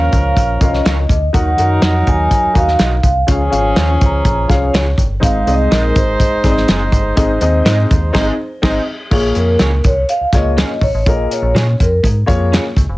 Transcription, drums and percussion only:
0.12 kick medium
0.12 closed hi-hat medium
0.37 kick medium
0.37 closed hi-hat medium
0.61 kick medium
0.61 closed hi-hat medium
0.74 snare soft
0.86 snare loud
0.86 closed hi-hat medium
1.09 kick medium
1.09 closed hi-hat medium
1.34 kick loud
1.34 closed hi-hat loud
1.58 closed hi-hat medium
1.82 snare loud
1.82 closed hi-hat medium
2.07 kick medium
2.07 closed hi-hat medium
2.31 kick medium
2.31 closed hi-hat medium
2.55 kick medium
2.55 closed hi-hat medium
2.68 snare soft
2.79 snare loud
2.79 closed hi-hat medium
3.03 kick medium
3.03 closed hi-hat medium
3.28 kick loud
3.28 closed hi-hat loud
3.53 closed hi-hat medium
3.76 snare loud
3.76 closed hi-hat medium
4.01 kick medium
4.01 closed hi-hat medium
4.25 kick medium
4.25 closed hi-hat medium
4.50 kick medium
4.50 snare soft
4.50 closed hi-hat medium
4.74 snare loud
4.74 closed hi-hat medium
4.98 kick medium
4.98 closed hi-hat medium
5.23 kick loud
5.23 closed hi-hat loud
5.47 closed hi-hat medium
5.72 snare loud
5.72 closed hi-hat medium
5.96 kick medium
5.96 closed hi-hat medium
6.20 kick medium
6.20 closed hi-hat medium
6.44 kick medium
6.44 snare soft
6.44 closed hi-hat medium
6.57 snare soft
6.68 snare loud
6.68 closed hi-hat medium
6.92 kick medium
6.92 closed hi-hat medium
7.17 kick loud
7.17 closed hi-hat loud
7.41 closed hi-hat medium
7.66 snare loud
7.66 closed hi-hat medium
7.91 kick medium
7.91 closed hi-hat medium
8.15 kick loud
8.15 snare loud
8.15 crash medium
8.63 kick loud
8.63 snare loud
8.63 crash medium
9.11 kick loud
9.11 crash loud
9.35 closed hi-hat medium
9.59 snare loud
9.59 closed hi-hat medium
9.84 kick medium
9.84 closed hi-hat medium
10.09 closed hi-hat medium
10.33 kick medium
10.33 snare soft
10.33 closed hi-hat medium
10.58 snare loud
10.58 closed hi-hat medium
10.81 kick medium
10.81 open hi-hat soft
11.06 kick loud
11.06 closed hi-hat loud
11.31 closed hi-hat medium
11.56 snare loud
11.56 closed hi-hat medium
11.80 kick medium
11.80 closed hi-hat medium
12.04 kick medium
12.04 closed hi-hat medium
12.28 kick medium
12.28 closed hi-hat medium
12.53 snare loud
12.53 closed hi-hat medium
12.77 kick medium
12.77 closed hi-hat medium

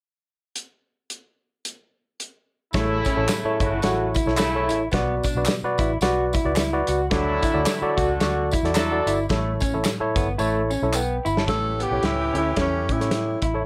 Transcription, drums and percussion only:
0.56 closed hi-hat medium
1.10 closed hi-hat soft
1.65 closed hi-hat medium
2.20 closed hi-hat soft
2.73 kick medium
2.73 snare loud
2.73 closed hi-hat medium
2.73 tambourine soft
3.05 kick medium
3.05 closed hi-hat medium
3.05 tambourine medium
3.28 snare loud
3.28 clap medium
3.28 closed hi-hat medium
3.28 tambourine medium
3.60 kick medium
3.60 closed hi-hat medium
3.60 tambourine soft
3.82 snare loud
3.82 closed hi-hat medium
3.82 tambourine medium
4.14 kick medium
4.14 closed hi-hat medium
4.14 tambourine medium
4.28 snare soft
4.37 snare loud
4.37 clap medium
4.37 closed hi-hat medium
4.37 tambourine medium
4.69 closed hi-hat medium
4.69 tambourine medium
4.91 kick medium
4.91 snare loud
4.91 closed hi-hat medium
4.91 tambourine soft
5.23 kick medium
5.23 closed hi-hat medium
5.23 tambourine medium
5.45 snare loud
5.45 clap medium
5.45 closed hi-hat medium
5.45 tambourine medium
5.78 kick loud
5.78 closed hi-hat medium
5.78 tambourine soft
6.01 snare medium
6.01 closed hi-hat medium
6.01 tambourine medium
6.33 kick medium
6.33 closed hi-hat medium
6.33 tambourine medium
6.56 snare loud
6.56 clap medium
6.56 closed hi-hat loud
6.56 tambourine medium
6.87 closed hi-hat medium
6.87 tambourine medium
7.11 kick medium
7.11 snare loud
7.11 closed hi-hat medium
7.43 kick medium
7.43 closed hi-hat medium
7.43 tambourine medium
7.66 snare medium
7.66 clap medium
7.66 closed hi-hat medium
7.66 tambourine medium
7.98 kick medium
7.98 closed hi-hat medium
7.98 tambourine soft
8.20 snare loud
8.20 closed hi-hat medium
8.20 tambourine medium
8.52 kick medium
8.52 closed hi-hat medium
8.52 tambourine medium
8.65 snare soft
8.65 closed hi-hat soft
8.75 snare loud
8.75 clap medium
8.75 closed hi-hat medium
8.75 tambourine medium
9.07 closed hi-hat medium
9.07 tambourine medium
9.29 kick medium
9.29 snare medium
9.29 closed hi-hat medium
9.29 tambourine soft
9.60 kick medium
9.60 closed hi-hat medium
9.60 tambourine soft
9.84 snare medium
9.84 clap medium
9.84 closed hi-hat medium
9.84 tambourine medium
10.16 kick medium
10.16 closed hi-hat medium
10.16 tambourine soft
10.39 tambourine medium
10.71 tambourine medium
10.93 clap medium
10.93 tambourine medium
11.26 tambourine medium
11.37 snare medium
11.48 kick medium
11.48 snare loud
11.48 closed hi-hat medium
11.80 closed hi-hat medium
12.03 snare medium
12.03 closed hi-hat medium
12.35 closed hi-hat medium
12.56 kick medium
12.56 snare medium
12.56 closed hi-hat medium
12.89 kick medium
12.89 closed hi-hat medium
13.01 snare soft
13.01 closed hi-hat medium
13.11 snare loud
13.11 closed hi-hat loud
13.42 kick medium
13.42 closed hi-hat medium

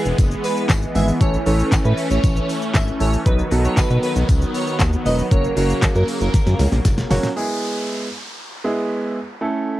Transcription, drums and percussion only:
0.05 shaker medium
0.18 kick loud
0.18 closed hi-hat medium
0.18 tambourine medium
0.18 shaker medium
0.31 shaker medium
0.44 open hi-hat medium
0.44 tambourine medium
0.44 shaker medium
0.57 shaker medium
0.69 kick loud
0.69 snare loud
0.69 clap loud
0.69 closed hi-hat medium
0.69 tambourine medium
0.69 shaker medium
0.82 shaker medium
0.95 open hi-hat medium
0.95 tambourine medium
0.95 shaker medium
1.08 shaker medium
1.21 kick loud
1.21 closed hi-hat medium
1.21 tambourine soft
1.21 shaker medium
1.34 shaker soft
1.46 open hi-hat medium
1.46 tambourine medium
1.46 shaker medium
1.60 shaker medium
1.72 kick loud
1.72 snare loud
1.72 clap loud
1.72 closed hi-hat loud
1.72 tambourine loud
1.72 shaker loud
1.85 shaker medium
1.97 open hi-hat medium
1.97 tambourine soft
1.97 shaker medium
2.10 shaker medium
2.24 kick loud
2.24 closed hi-hat medium
2.24 tambourine medium
2.24 shaker medium
2.36 shaker medium
2.49 open hi-hat medium
2.49 tambourine medium
2.49 shaker medium
2.62 shaker medium
2.74 kick loud
2.74 snare loud
2.74 clap loud
2.74 closed hi-hat medium
2.74 tambourine medium
2.74 shaker medium
2.87 shaker medium
3.00 open hi-hat medium
3.00 tambourine medium
3.00 shaker medium
3.13 shaker medium
3.26 kick loud
3.26 closed hi-hat medium
3.26 shaker medium
3.39 shaker soft
3.51 open hi-hat medium
3.51 tambourine medium
3.51 shaker medium
3.65 shaker medium
3.77 kick loud
3.77 snare medium
3.77 clap loud
3.77 closed hi-hat loud
3.77 tambourine medium
3.77 shaker medium
3.90 shaker medium
4.03 open hi-hat medium
4.03 tambourine soft
4.03 shaker medium
4.16 shaker medium
4.29 kick loud
4.29 closed hi-hat medium
4.29 tambourine medium
4.29 shaker medium
4.42 shaker medium
4.54 open hi-hat medium
4.54 tambourine medium
4.54 shaker medium
4.67 shaker medium
4.79 kick loud
4.79 snare medium
4.79 clap loud
4.79 closed hi-hat medium
4.79 tambourine medium
4.79 shaker medium
4.93 shaker medium
5.06 open hi-hat medium
5.06 tambourine medium
5.06 shaker medium
5.18 shaker medium
5.31 kick loud
5.31 closed hi-hat medium
5.31 shaker medium
5.44 shaker soft
5.57 open hi-hat medium
5.57 tambourine medium
5.57 shaker medium
5.70 shaker medium
5.82 kick loud
5.82 snare medium
5.82 clap loud
5.82 closed hi-hat medium
5.82 tambourine medium
5.82 shaker medium
5.95 shaker medium
6.08 open hi-hat medium
6.08 shaker medium
6.21 shaker medium
6.34 kick loud
6.34 snare medium
6.34 closed hi-hat medium
6.34 tambourine medium
6.34 shaker medium
6.47 snare medium
6.47 shaker medium
6.59 snare medium
6.59 open hi-hat medium
6.59 tambourine medium
6.59 shaker medium
6.72 snare medium
6.72 shaker medium
6.85 kick loud
6.85 snare medium
6.85 closed hi-hat medium
6.85 tambourine medium
6.85 shaker medium
6.98 snare medium
6.98 shaker medium
7.11 snare loud
7.11 open hi-hat medium
7.11 tambourine medium
7.11 shaker medium
7.23 snare loud
7.23 shaker medium

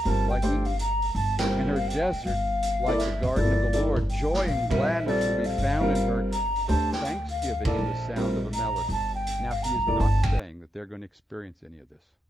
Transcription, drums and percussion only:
0.05 open hi-hat soft
0.42 closed hi-hat soft
0.65 open hi-hat soft
0.79 closed hi-hat soft
1.02 open hi-hat soft
1.16 open hi-hat soft
1.39 snare medium
1.39 ride medium
1.76 open hi-hat soft
1.90 closed hi-hat soft
2.13 open hi-hat soft
2.27 open hi-hat soft
2.63 closed hi-hat soft
2.86 open hi-hat soft
2.99 snare soft
2.99 closed hi-hat soft
3.23 kick medium
3.23 open hi-hat soft
3.36 open hi-hat soft
3.73 closed hi-hat soft
3.97 kick medium
4.09 open hi-hat soft
4.34 snare soft
4.48 open hi-hat soft
4.71 kick medium
4.71 ride medium
5.08 open hi-hat soft
5.21 closed hi-hat soft
5.44 open hi-hat soft
5.58 open hi-hat soft
5.95 closed hi-hat soft
6.32 closed hi-hat medium
6.56 open hi-hat soft
6.69 open hi-hat soft
6.92 snare soft
7.05 closed hi-hat soft
7.28 open hi-hat soft
7.42 closed hi-hat soft
7.65 kick medium
7.65 ride medium
8.16 open hi-hat soft
8.53 closed hi-hat medium
8.76 open hi-hat soft
8.90 open hi-hat soft
9.27 closed hi-hat soft
9.51 open hi-hat soft
9.64 closed hi-hat medium
10.00 open hi-hat soft
10.23 kick medium
10.23 ride medium

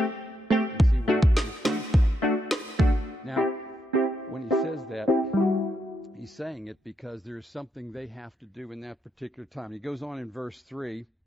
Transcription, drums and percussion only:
0.80 kick loud
1.22 kick medium
1.37 snare medium
1.65 cross-stick medium
1.65 snare loud
1.94 kick loud
2.51 cross-stick medium
2.51 snare loud
2.79 kick medium

